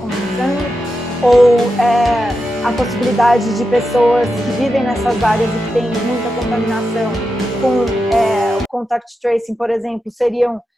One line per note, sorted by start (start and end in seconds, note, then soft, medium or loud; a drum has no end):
0.09 0.55 B1 medium
0.09 0.56 B2 medium
0.09 0.57 F#3 medium
0.09 0.58 B3 medium
0.09 0.35 B4 medium
0.09 snare loud
0.09 open hi-hat medium
0.34 1.29 C#5 loud
0.56 1.28 E1 loud
0.56 1.29 E2 medium
0.56 1.30 B2 loud
0.56 1.30 E3 loud
0.56 kick medium
0.85 open hi-hat soft
1.09 snare soft
1.30 2.01 G1 medium
1.30 2.02 G2 medium
1.30 2.02 D3 medium
1.30 2.03 G3 medium
1.30 1.56 G#4 medium
1.30 kick loud
1.57 1.80 F#4 medium
1.57 snare loud
1.57 open hi-hat medium
1.81 2.75 D5 medium
2.03 2.74 D2 loud
2.03 2.76 D3 medium
2.03 2.76 A3 loud
2.03 2.76 D4 loud
2.03 kick loud
2.30 kick loud
2.30 open hi-hat medium
2.76 3.01 B1 loud
2.76 3.01 B2 loud
2.76 3.01 F#3 loud
2.76 3.01 B3 loud
2.76 kick loud
3.01 3.72 G1 medium
3.01 3.74 G2 medium
3.01 3.72 D3 loud
3.01 3.74 G3 medium
3.01 snare loud
3.01 open hi-hat medium
3.73 4.92 D2 medium
3.73 4.94 D3 medium
3.73 4.94 A3 medium
3.73 4.94 D4 loud
3.73 3.99 D5 loud
3.73 high tom medium
4.00 4.22 E5 medium
4.23 4.46 D5 medium
4.23 mid tom medium
4.36 snare medium
4.47 4.68 D5 medium
4.47 snare medium
4.69 4.92 E5 medium
4.93 5.19 G1 medium
4.93 5.19 G2 medium
4.93 5.18 D3 medium
4.93 5.18 G3 loud
4.93 5.17 C#5 medium
4.93 floor tom medium
5.09 snare medium
5.18 5.66 A1 medium
5.18 5.66 A2 loud
5.18 5.66 E3 loud
5.18 5.66 A3 loud
5.18 5.42 C#5 medium
5.18 kick medium
5.18 open hi-hat medium
5.18 splash medium
5.42 5.67 E5 medium
5.67 5.92 A1 medium
5.67 5.88 A2 medium
5.67 5.88 E3 medium
5.67 5.92 C#5 medium
5.92 6.38 E2 medium
5.92 6.39 E3 medium
5.92 6.40 B3 medium
5.92 6.40 E4 loud
5.92 8.07 A4 medium
5.92 snare loud
5.92 open hi-hat medium
6.41 7.10 A1 medium
6.41 7.12 A2 medium
6.41 7.13 E3 medium
6.41 7.13 A3 loud
6.41 kick loud
6.67 open hi-hat soft
7.12 7.83 C2 medium
7.12 7.84 C3 medium
7.12 7.85 G3 medium
7.12 7.85 C4 medium
7.12 kick loud
7.39 snare loud
7.39 open hi-hat medium
7.86 8.56 G2 medium
7.86 8.58 G3 medium
7.86 8.58 D4 medium
7.86 8.59 G4 loud
7.86 kick loud
8.12 kick loud
8.12 open hi-hat medium
8.59 8.65 E2 loud
8.59 8.65 E3 loud
8.59 8.65 B3 loud
8.59 8.65 E4 loud
8.59 kick loud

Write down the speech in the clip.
conversando, ou é, a possibilidade de pessoas que vivem nessas áreas e que têm muita contaminação com é, o contact tracing, por exemplo, seriam